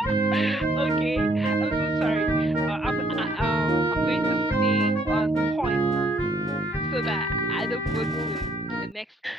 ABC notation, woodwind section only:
X:1
M:2/4
L:1/16
Q:1/4=108
K:Ab
V:1 name="Woodwind section"
c3 d c2 B2 | A2 c2 B3 A | G2 B2 A3 G | B6 B2 |
c3 d c2 B2 | A4 F4 | G8- | G6 B2 |]